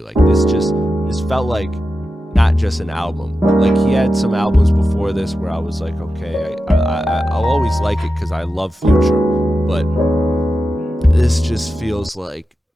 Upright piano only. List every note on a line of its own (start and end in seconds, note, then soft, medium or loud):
0.15 3.43 D#3 soft
0.15 3.43 G#3 soft
0.15 3.44 C#4 soft
0.15 3.45 F#4 soft
0.20 3.45 A#4 soft
3.42 7.78 G3 soft
3.42 7.79 A#3 soft
3.42 7.79 C#4 soft
3.42 7.80 D#4 soft
3.48 7.81 A#4 soft
6.34 6.90 C#5 soft
6.70 7.38 D#5 soft
7.07 7.63 G5 soft
7.43 7.99 A#5 soft
8.82 12.09 D#3 soft
8.82 12.09 G#3 soft
8.87 12.09 C#4 soft
8.87 12.09 F#4 soft
8.93 12.09 B4 soft
9.96 12.09 B3 soft
9.96 12.09 D#4 soft
9.96 12.09 G#4 soft
9.96 12.09 C#5 soft